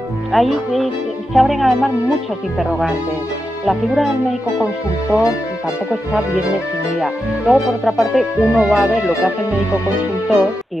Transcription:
0.08 A1 A2 C4 E4
0.48 C4 A4 E5
0.69 G4
0.89 C4 D4 F4 A4 E5
1.29 A1 A2 C4 E4
1.48 F4
1.67 C4 E4 G4 A4 E5
1.88 A4
2.07 C4 F4 A4 E5
2.27 G4
2.45 E1 E2 B3 G#4
2.64 E4
2.87 D4 G#4 E5
3.27 D4 E4 G#4 E5
3.66 A1 A2 D4 A4
3.87 C5
4.05 C4 E4 A4 E5
4.26 B4
4.46 C4 E4 A4 E5
4.66 C5
4.84 D2 D3 A4
5.24 D4 F4 A4 D5 F5
5.44 C5
5.65 D4 F4 A4 B4 F5
6.03 D2 D3 F4 A4
6.24 B4
6.42 D4 E4 F4 A4 C5 F5
6.62 D5
6.81 D4 F4 A4 B4 F5
7.03 C5
7.20 A1 A2 C#5
7.41 A4
7.59 C#4 G4 A4 G5
7.99 C#4 E4 G4 A4 C#5 G5
8.36 D2 F4 D5
8.57 F5
8.74 C4 F4 A4 D5 F5
8.96 E5
9.15 A3 C4 F4 A4 D5 F5
9.34 A4
9.52 F#1 F#2 F#4
9.90 B3 D#4 A4 B4 D#5
10.10 A4
10.31 B3 D#4 G4 A4 D#5

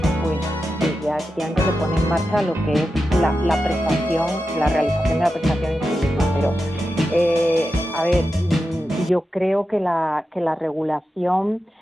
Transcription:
Already playing: B4
0.02 D#2 F#3 A3 C#4 D#4 F#4 B4 C#5 B5, kick, closed hi-hat, low conga
0.07 A4
0.24 closed hi-hat, high conga
0.42 D#3 C#4 F#4, muted clean electric guitar stroke, closed hi-hat
0.63 A3 D#4 F#4 C#5, closed hi-hat, high conga
0.80 A3 D#4 F#4 C#5, snare, closed hi-hat, muted conga
1.02 closed hi-hat
1.19 muted clean electric guitar stroke, closed hi-hat, muted conga
1.40 A3 D#4 F#4 D#5, closed hi-hat
1.56 G#1 D#3 F#3 G#3 A#3 C4 D#4 F#4 C5 D#5 C6, kick, closed hi-hat, muted conga
1.61 G#4
1.79 muted clean electric guitar stroke, closed hi-hat
1.96 D#2 G#3 D#4 F#4 C5, kick, closed hi-hat, muted conga
2.17 G#2, muted clean electric guitar stroke, closed hi-hat
2.35 muted clean electric guitar stroke, muted fingered electric bass stroke, snare, muted conga, high conga
2.55 G#1 G#3 D#4 F#4 C5
2.73 muted clean electric guitar stroke, snare, muted conga, high conga, low conga
2.94 D2, muted clean electric guitar stroke, snare, low conga
3.10 C#2 G#3 B3 C#4 D#4 E4 G#4 C#5 C#6, kick, closed hi-hat, low conga
3.14 G#4
3.20 E4
3.32 high conga
3.49 F#5, muted clean electric guitar stroke, closed hi-hat, muted conga
3.71 B3 E4 G#4 C#5 E5, closed hi-hat, high conga
3.88 B3 E4 G#4 E5, snare, closed hi-hat
4.10 closed hi-hat
4.27 E5, muted clean electric guitar stroke, closed hi-hat
4.47 B3 E4 G#4 E5, closed hi-hat
4.65 B3 E4 G#4 E5, muted fingered electric bass stroke, kick, closed hi-hat, muted conga
4.87 G#1, muted clean electric guitar stroke, closed hi-hat
5.04 B3 E4 G#4 C#5, kick, closed hi-hat, muted conga
5.24 muted clean electric guitar stroke, closed hi-hat
5.30 B4
5.43 C#2, muted clean electric guitar stroke, snare, closed hi-hat, muted conga, high conga
5.63 muted clean electric guitar stroke, closed hi-hat
5.80 G#3 B3 C#4 E4 F#4 G#4 C#5, snare, open hi-hat, muted conga, high conga, low conga
5.85 A#4
6.02 G1 B3 E4 G#4 C#5, kick, snare, closed hi-hat, low conga
6.17 F#1 F#3 A#3 D4 E4 A4 D5 D6, kick, closed hi-hat, muted conga, low conga
6.22 A5
6.40 closed hi-hat, high conga
6.58 muted clean electric guitar stroke, closed hi-hat
6.78 A#3 E4 A4 D5, closed hi-hat, high conga
6.96 A#3 E4 A4 D5, snare, closed hi-hat
7.19 closed hi-hat
7.35 muted clean electric guitar stroke, closed hi-hat, muted conga
7.56 A#3 E4 A4 E5, closed hi-hat
7.73 A#3 E4 A4 E5, kick, closed hi-hat, muted conga
7.95 muted clean electric guitar stroke, closed hi-hat
8.12 E2 A#3 E4 A4 D5, kick, closed hi-hat, muted conga
8.33 F#2, muted clean electric guitar stroke, closed hi-hat
8.51 muted clean electric guitar stroke, muted fingered electric bass stroke, snare, closed hi-hat, high conga
8.71 A#2, closed hi-hat
8.90 A#3 D4 E4 A4 D5, snare, open hi-hat, muted conga, high conga, low conga
9.00 E4 E5

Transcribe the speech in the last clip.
pues, pues ya efectivamente se pone en marcha lo que es la, la prestación, la realización de la prestación en sí misma. Pero, eh, a ver, mm, yo creo que la, que la regulación